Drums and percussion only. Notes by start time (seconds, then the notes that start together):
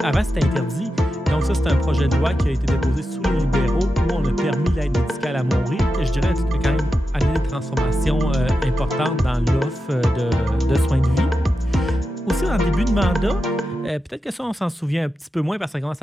0.00 cross-stick, shaker
0.13 kick, high woodblock, shaker
0.28 shaker
0.41 kick, closed hi-hat, cabasa, shaker
0.56 cross-stick, shaker
0.70 shaker
0.85 shaker
0.98 kick, closed hi-hat, cabasa, high woodblock, shaker
1.13 shaker
1.26 kick, shaker
1.41 high woodblock, shaker
1.55 closed hi-hat, cabasa, shaker
1.69 kick, shaker
1.83 shaker
1.98 high woodblock, shaker
2.11 closed hi-hat, cabasa, shaker
2.26 cross-stick, shaker
2.40 kick, high woodblock, shaker
2.55 shaker
2.68 kick, closed hi-hat, cabasa, shaker
2.83 cross-stick, shaker
2.96 shaker
3.11 shaker
3.24 cross-stick, closed hi-hat, cabasa, high woodblock, shaker
3.39 shaker
3.53 shaker
3.67 high woodblock, shaker
3.81 closed hi-hat, cabasa, shaker
3.96 kick, shaker
4.09 cross-stick, shaker
4.24 high woodblock, shaker
4.38 closed hi-hat, cabasa, shaker
4.53 cross-stick, shaker
4.66 kick, high woodblock, shaker
4.81 shaker
4.94 kick, closed hi-hat, cabasa, shaker
5.10 cross-stick, shaker
5.23 cross-stick, shaker
5.38 shaker
5.51 kick, closed hi-hat, cabasa, high woodblock, shaker
5.66 shaker
5.79 kick, shaker
5.94 high woodblock, shaker
6.08 closed hi-hat, cabasa, shaker
6.22 kick, shaker
6.36 shaker
6.51 high woodblock, shaker
6.64 closed hi-hat, cabasa, shaker
6.79 cross-stick, shaker
6.92 kick, high woodblock, shaker
7.07 shaker
7.21 kick, closed hi-hat, cabasa, shaker
7.36 cross-stick, shaker
7.49 shaker
7.64 shaker
7.77 cross-stick, closed hi-hat, cabasa, high woodblock, shaker
7.92 shaker
8.05 shaker
8.20 high woodblock, shaker
8.34 closed hi-hat, cabasa, shaker
8.49 kick, shaker
8.62 cross-stick, shaker
8.77 high woodblock, shaker
8.90 closed hi-hat, cabasa, shaker
9.06 cross-stick, shaker
9.19 kick, high woodblock, shaker
9.34 shaker
9.47 kick, closed hi-hat, cabasa, shaker
9.62 cross-stick, shaker
9.75 shaker
9.91 shaker
10.03 kick, closed hi-hat, cabasa, high woodblock, shaker
10.19 shaker
10.32 kick, shaker
10.47 high woodblock, shaker
10.60 closed hi-hat, cabasa, shaker
10.75 kick, shaker
10.88 shaker
11.04 high woodblock, shaker
11.17 closed hi-hat, cabasa, shaker
11.32 cross-stick, shaker
11.45 kick, high woodblock, shaker
11.61 shaker
11.73 kick, closed hi-hat, cabasa, shaker
11.88 cross-stick, shaker
12.02 shaker
12.17 shaker
12.30 cross-stick, closed hi-hat, cabasa, high woodblock, shaker
12.45 shaker
12.59 shaker
12.73 high woodblock, shaker
12.87 closed hi-hat, cabasa, shaker
13.02 kick, shaker
13.15 cross-stick, shaker
13.30 high woodblock, shaker
13.43 closed hi-hat, cabasa, shaker
13.59 cross-stick, shaker